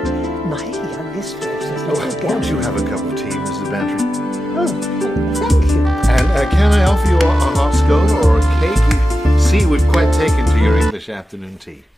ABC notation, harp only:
X:1
M:4/4
L:1/16
Q:"Swing 16ths" 1/4=88
K:Ddor
V:1 name="Harp"
C E3 G z3 A G E3 C z E | z2 G B2 G D B, z4 D G z B | C D3 F z3 A F D3 C z D- | D2 F A2 F D C z4 D F z A |]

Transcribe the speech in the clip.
My youngest daughter's little Oh, girl. won't you have a cup of tea, Mrs. Bantry? Oh, thank you. And uh, can I offer you a, a hot scone or a cake? You, see, we've quite taken to your English afternoon tea.